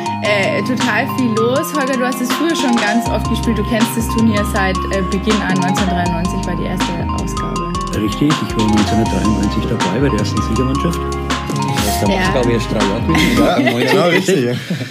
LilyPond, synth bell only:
\new Staff \with { instrumentName = "Synth bell" } { \time 4/4 \key c \phrygian \tempo 4 = 160 bes''8 c'''4. bes''8. c'''8. ees'''8 | c'''8 des'''4. c'''8. bes''16 aes''8 f''8 | bes''8 c'''4. bes''8. c'''8. ees'''8 | c'''8 des'''4. c'''8. bes''16 aes''8 f''8 |
bes''8 c'''4. bes''8. c'''8. ees'''8 | c'''8 des'''4. c'''8. bes''16 aes''8 f''8 | bes''8 c'''4. bes''8. c'''8. ees'''8 | c'''8 des'''4. c'''8. bes''16 aes''8 f''8 |
bes''8 c'''4. bes''8. c'''8. ees'''8 | }